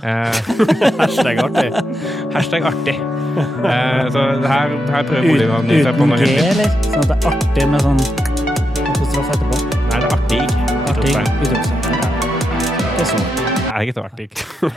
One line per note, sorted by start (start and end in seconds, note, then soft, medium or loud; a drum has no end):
0.47 2.01 E3 medium
0.47 1.03 A3 medium
0.47 3.53 A3 medium
0.47 1.04 E4 medium
0.47 2.01 G4 medium
0.47 1.04 G4 medium
0.47 3.53 C#5 medium
0.51 1.05 C#5 medium
1.05 1.42 A3 medium
1.05 1.42 E4 medium
1.05 1.43 G4 medium
1.05 1.43 C#5 loud
1.43 1.99 A3 medium
1.43 2.00 E4 medium
1.43 2.01 G4 medium
1.47 2.01 C#5 medium
2.01 2.57 D3 medium
2.01 6.60 D3 medium
2.01 2.58 D4 medium
2.01 5.07 F#4 medium
2.01 2.58 F#4 medium
2.05 2.59 C#5 medium
2.59 2.96 D3 medium
2.59 2.96 D4 medium
2.59 2.97 F#4 medium
2.59 2.97 C#5 loud
2.97 3.53 D3 medium
2.97 3.54 D4 medium
2.97 3.55 F#4 medium
2.97 3.55 C#5 medium
3.54 4.11 B2 medium
3.54 5.09 A3 medium
3.54 4.12 B3 medium
3.54 4.12 A4 medium
3.54 6.61 B4 medium
3.58 4.13 D5 medium
4.13 4.49 B2 medium
4.13 4.50 B3 medium
4.13 4.51 A4 medium
4.13 4.51 D5 loud
4.51 5.07 B2 medium
4.51 5.08 B3 medium
4.51 5.08 A4 medium
4.55 5.09 D5 medium
5.08 5.65 E3 medium
5.08 6.63 G3 medium
5.08 5.65 B3 medium
5.08 6.63 E4 medium
5.08 5.66 G4 medium
5.12 5.67 D5 loud
5.67 6.03 E3 medium
5.67 6.04 B3 medium
5.67 6.04 G4 medium
5.67 6.05 D5 loud
6.04 6.61 E3 medium
6.04 6.62 B3 medium
6.04 6.62 G4 medium
6.08 6.63 D5 medium
6.26 snare medium
6.38 snare medium
6.51 snare medium
6.62 8.16 E3 medium
6.62 7.19 A3 medium
6.62 11.22 A3 medium
6.62 7.19 E4 medium
6.62 6.91 E4 medium
6.62 8.16 G4 medium
6.62 6.91 G4 medium
6.62 7.20 G4 medium
6.62 6.91 A4 medium
6.62 6.91 C#5 medium
6.62 8.16 C#5 medium
6.62 7.21 C#5 medium
6.62 6.82 E5 loud
6.62 6.91 G5 loud
6.62 kick medium
6.62 closed hi-hat medium
6.62 riser medium
6.83 closed hi-hat medium
6.93 7.02 E4 medium
6.93 7.02 G4 medium
6.93 7.02 C#5 medium
6.93 7.17 E5 medium
7.02 kick medium
7.02 closed hi-hat medium
7.21 7.57 A3 medium
7.21 7.58 E4 medium
7.21 7.39 E4 medium
7.21 7.39 G4 medium
7.21 7.58 G4 medium
7.21 7.39 A4 medium
7.21 7.39 C#5 medium
7.21 7.59 C#5 loud
7.21 7.39 A5 medium
7.21 closed hi-hat medium
7.32 7.49 G5 medium
7.41 7.58 E4 medium
7.41 7.58 A4 medium
7.41 7.58 A5 medium
7.41 kick medium
7.41 closed hi-hat medium
7.58 8.15 A3 medium
7.58 8.15 E4 medium
7.58 7.87 E4 medium
7.58 7.87 G4 medium
7.58 8.16 G4 medium
7.58 7.87 A4 medium
7.58 7.87 C#5 medium
7.58 7.87 G5 medium
7.58 8.11 A5 medium
7.58 closed hi-hat medium
7.62 8.17 C#5 medium
7.79 kick medium
7.79 closed hi-hat medium
7.89 8.03 E4 medium
7.89 8.03 G4 medium
7.89 8.03 A4 medium
7.89 8.03 C#5 medium
7.89 8.03 G5 medium
7.99 closed hi-hat medium
8.02 closed hi-hat medium
8.05 closed hi-hat medium
8.16 8.72 D3 medium
8.16 11.23 D3 medium
8.16 8.73 D4 medium
8.16 8.45 D4 medium
8.16 11.23 F#4 medium
8.16 8.74 F#4 medium
8.16 9.70 C#5 medium
8.16 8.74 C#5 medium
8.16 8.36 F#5 loud
8.16 kick loud
8.16 closed hi-hat medium
8.37 closed hi-hat medium
8.47 8.55 D4 medium
8.47 8.55 F#4 medium
8.47 8.55 A4 medium
8.47 8.55 C#5 medium
8.47 8.55 F#5 medium
8.47 8.71 F#5 medium
8.56 kick medium
8.56 closed hi-hat medium
8.75 9.11 D3 medium
8.75 9.12 D4 medium
8.75 8.93 D4 medium
8.75 8.93 F#4 medium
8.75 9.12 F#4 medium
8.75 8.93 A4 medium
8.75 8.93 C#5 medium
8.75 9.12 C#5 loud
8.75 8.93 A5 medium
8.75 closed hi-hat medium
8.86 9.03 A5 medium
8.95 9.12 D4 medium
8.95 9.12 F#4 medium
8.95 9.12 A4 medium
8.95 9.12 C#5 medium
8.95 9.12 A5 loud
8.95 kick loud
8.95 closed hi-hat medium
9.12 9.69 D3 medium
9.12 9.69 D4 medium
9.12 9.41 D4 medium
9.12 9.41 F#4 medium
9.12 9.70 F#4 medium
9.12 9.41 A4 medium
9.12 9.41 C#5 medium
9.12 9.41 F#5 medium
9.12 9.64 B5 medium
9.12 closed hi-hat medium
9.16 9.71 C#5 medium
9.33 kick medium
9.33 closed hi-hat medium
9.43 9.57 D4 medium
9.43 9.57 F#4 medium
9.43 9.57 A4 medium
9.43 9.57 C#5 medium
9.43 9.57 F#5 medium
9.53 closed hi-hat medium
9.56 closed hi-hat medium
9.59 closed hi-hat medium
9.70 10.26 B2 medium
9.70 10.27 B3 medium
9.70 9.99 B3 medium
9.70 9.99 F#4 medium
9.70 9.99 A4 medium
9.70 10.28 A4 medium
9.70 11.24 B4 medium
9.70 9.99 D5 medium
9.70 9.90 D5 loud
9.70 10.28 D5 loud
9.70 9.99 F#5 loud
9.70 kick loud
9.70 closed hi-hat medium
9.91 closed hi-hat medium
10.01 10.09 B3 medium
10.01 10.09 F#4 medium
10.01 10.09 A4 medium
10.01 10.09 D5 medium
10.01 10.25 D5 medium
10.01 10.09 F#5 medium
10.10 kick loud
10.10 closed hi-hat medium
10.28 10.65 B2 medium
10.28 10.66 B3 medium
10.28 10.47 B3 medium
10.28 10.47 F#4 medium
10.28 10.47 A4 medium
10.28 10.66 A4 medium
10.28 10.47 D5 medium
10.28 10.66 D5 loud
10.28 10.47 A5 medium
10.28 closed hi-hat medium
10.40 10.57 F#5 medium
10.49 10.66 B3 medium
10.49 10.66 F#4 medium
10.49 10.66 A4 medium
10.49 10.66 D5 medium
10.49 10.66 A5 medium
10.49 kick loud
10.49 closed hi-hat medium
10.66 11.22 B2 medium
10.66 11.23 B3 medium
10.66 10.95 B3 medium
10.66 10.95 F#4 medium
10.66 10.95 A4 medium
10.66 11.24 A4 medium
10.66 10.95 D5 medium
10.66 10.95 F#5 medium
10.66 11.18 F#5 medium
10.66 closed hi-hat medium
10.70 11.24 D5 medium
10.87 kick medium
10.87 closed hi-hat medium
10.97 11.11 B3 medium
10.97 11.11 F#4 medium
10.97 11.11 A4 medium
10.97 11.11 D5 medium
10.97 11.11 F#5 medium
11.06 closed hi-hat soft
11.10 closed hi-hat medium
11.13 closed hi-hat medium
11.24 11.80 E3 medium
11.24 13.71 E3 medium
11.24 11.81 B3 medium
11.24 11.52 B3 medium
11.24 12.78 B3 medium
11.24 11.52 E4 medium
11.24 11.52 G4 medium
11.24 13.71 G4 medium
11.24 11.81 G4 medium
11.24 11.52 D5 medium
11.24 12.78 D5 medium
11.24 11.82 D5 loud
11.24 11.43 G5 loud
11.24 11.52 G5 loud
11.24 kick loud
11.24 closed hi-hat medium
11.45 closed hi-hat medium
11.55 11.63 B3 medium
11.55 11.63 E4 medium
11.55 11.63 G4 medium
11.55 11.63 D5 medium
11.55 11.63 G5 medium
11.55 11.78 A5 medium
11.64 kick loud
11.64 closed hi-hat medium
11.82 12.19 E3 loud
11.82 12.19 B3 medium
11.82 12.00 B3 medium
11.82 12.00 E4 medium
11.82 12.00 G4 medium
11.82 12.20 G4 medium
11.82 12.00 D5 medium
11.82 12.20 D5 loud
11.82 12.00 A5 medium
11.82 closed hi-hat medium
11.93 12.11 B5 medium
12.03 12.20 E4 medium
12.03 12.20 A5 medium
12.03 kick loud
12.03 closed hi-hat medium
12.20 12.76 E3 medium
12.20 12.77 B3 medium
12.20 12.49 B3 medium
12.20 12.49 E4 medium
12.20 12.49 G4 medium
12.20 12.78 G4 medium
12.20 12.49 D5 medium
12.20 12.78 D5 medium
12.20 12.49 B5 medium
12.20 12.72 C#6 medium
12.20 closed hi-hat medium
12.41 kick medium
12.41 closed hi-hat medium
12.51 12.58 B3 loud
12.51 12.58 E4 medium
12.51 12.58 G4 medium
12.51 12.58 D5 medium
12.51 12.58 A5 loud
12.60 12.77 B3 medium
12.60 12.77 E4 medium
12.60 12.77 G4 medium
12.60 12.77 D5 medium
12.60 12.77 A5 medium
12.60 closed hi-hat soft
12.64 closed hi-hat medium
12.67 closed hi-hat medium
12.77 13.34 A3 medium
12.77 13.71 A3 medium
12.77 13.35 E4 medium
12.77 13.06 G4 medium
12.77 13.35 G4 medium
12.77 13.06 A4 medium
12.77 13.71 C#5 loud
12.77 12.97 E5 medium
12.77 kick medium
12.77 snare soft
12.77 closed hi-hat medium
12.81 13.36 C#5 medium
12.99 closed hi-hat medium
13.09 13.17 E4 medium
13.09 13.17 G4 medium
13.09 13.17 A4 medium
13.09 13.17 C#5 medium
13.09 13.32 E5 medium
13.09 13.17 G5 medium
13.18 kick loud
13.18 snare medium
13.18 closed hi-hat medium
13.36 13.53 A3 medium
13.36 13.54 E4 medium
13.36 13.54 G4 medium
13.36 13.55 G4 medium
13.36 13.54 A4 medium
13.36 13.54 C#5 medium
13.36 13.55 C#5 loud
13.36 13.54 A5 medium
13.36 closed hi-hat medium
13.47 13.55 G5 medium
13.54 13.71 A3 medium
13.54 13.71 E4 medium
13.54 13.71 G4 medium
13.54 13.71 A4 medium
13.54 13.71 C#5 medium
13.54 13.71 C#5 loud
13.54 13.71 E5 medium
13.54 13.71 G5 loud
13.54 kick loud
13.54 snare medium
13.54 closed hi-hat medium